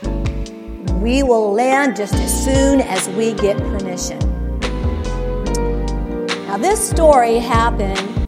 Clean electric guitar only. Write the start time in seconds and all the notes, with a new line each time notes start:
Already playing: C#5
1.72 G4
2.14 A4
2.56 A#4
3.39 C5
4.64 B4
5.06 B4
5.47 A#4